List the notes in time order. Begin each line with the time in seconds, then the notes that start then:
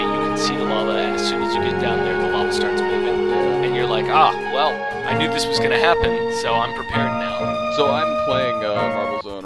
Already playing: C#2 F#2 G#3 C#4 D#4 A#4 D#5 A#5
0.00 A#5
0.21 G#5
0.45 F#5
0.65 F4 C#5 F5
0.90 F#5
1.11 G#5
1.34 A#5
1.53 F#1 F#2 G#3 F#4 A#4 F#5 G#5 A#5
1.80 F#5
2.01 C#5
2.23 F#5
2.44 G#5
2.68 A#5
2.88 G#5
3.11 F#5
3.30 C#2 C#5 G#5 A#5
3.53 F#5
3.76 G#5
3.99 A#5
4.19 G#4 G#5
4.44 F#5
4.68 C#5
4.89 A#2 F#5
4.95 A#3
5.00 C#4
5.04 F4
5.09 A#1 A#2 A#3 A#4 C#5 F5 A#5
5.54 A#1 A#2 A#3 A#4 C#5 F5
6.00 A#1 A#2 A#3 A#4 C#5 F5
6.46 A#1 A#2 A#3 A#4 C#5 F5
6.93 A#1 A#2 A#3 A#4 C#5 D#5 F5 A#5 D#6
7.38 A#1 A#2 A#3 A#4 C#5 F5
7.85 A#1 A#2 A#3 A#4 C#5 F5
8.29 A#1 A#2 A#3 A#4 C#5 F5
8.74 A#1 A#2 A#3 A#4 C#5 F5 A#5 C#6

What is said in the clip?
You can see the lava, and as soon as you get down there, the lava starts moving, Yeah. and you're like, ah, well, I knew this was gonna happen, so I'm prepared now. So I'm playing uh, Marble Zone